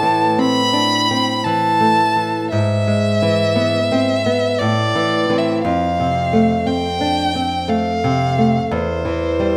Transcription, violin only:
0.00 0.40 A5 loud
0.39 1.46 B5 loud
1.44 2.50 A5 loud
2.51 4.60 E5 loud
4.59 5.40 D5 loud
5.38 5.62 E5 medium
5.63 6.68 F5 medium
6.66 7.71 G5 loud
7.69 8.73 F5 medium
8.71 9.56 C5 medium

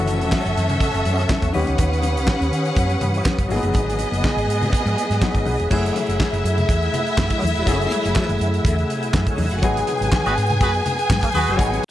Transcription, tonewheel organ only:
0.00 1.53 A4 medium
0.00 1.53 F#5 medium
0.00 1.53 C#6 medium
0.00 1.53 E6 medium
1.54 3.48 G4 medium
1.54 3.48 C#5 medium
1.54 3.48 B5 medium
1.54 5.67 D#6 medium
3.51 5.69 G#4 medium
3.51 5.69 F#5 medium
3.51 5.69 B5 medium
5.71 9.59 A3 medium
5.71 11.85 F#5 medium
5.71 11.85 G#5 medium
5.71 9.59 E6 medium
9.63 11.85 B4 medium
9.63 11.57 D#6 medium
11.59 11.85 C#6 medium

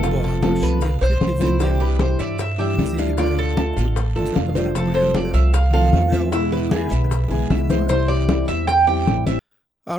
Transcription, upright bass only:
0.00 0.56 F1 medium
0.61 0.98 C2 medium
1.01 1.20 B1 medium
1.21 2.13 C2 medium
2.20 2.75 G2 medium
2.78 3.71 D2 medium
3.77 4.13 A1 medium
4.16 4.35 G1 medium
4.35 5.28 F1 medium
5.33 5.89 C2 loud
5.92 6.85 E2 medium
6.91 7.28 B1 loud
7.30 7.49 B1 medium
7.50 8.42 C2 medium
8.48 9.03 E2 medium
9.06 9.39 A1 medium

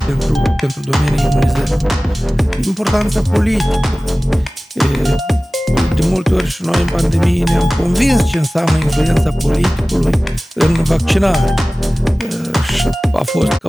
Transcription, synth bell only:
0.35 1.02 G5 medium
1.18 1.87 F5 medium
3.60 3.69 G#5 medium
3.74 3.80 G#5 medium
5.05 5.14 F5 loud
5.19 5.26 F5 medium
5.54 6.02 C5 loud
7.47 7.56 G#5 medium
7.61 7.68 G#5 medium
8.09 8.76 G#5 medium
8.92 9.61 F5 medium
11.34 11.43 G5 medium
11.48 11.55 G5 medium
12.80 12.88 F5 medium
12.93 13.00 F5 medium
13.28 13.59 C5 medium

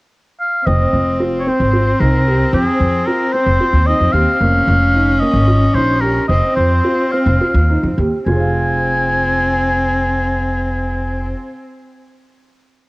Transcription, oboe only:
0.40 0.68 F5 medium
0.67 1.20 D#5 medium
1.39 1.50 C#5 medium
1.48 2.02 C5 medium
2.00 2.53 A#4 medium
2.54 3.08 G#4 medium
3.07 3.34 A#4 medium
3.33 3.88 C5 medium
3.86 4.14 D#5 medium
4.12 5.21 F5 loud
5.20 5.76 D#5 medium
5.74 6.02 C5 medium
6.01 6.27 A#4 medium
6.28 6.54 D#5 medium
6.56 7.13 C5 medium
7.12 7.98 F5 medium
8.27 11.32 G#5 medium

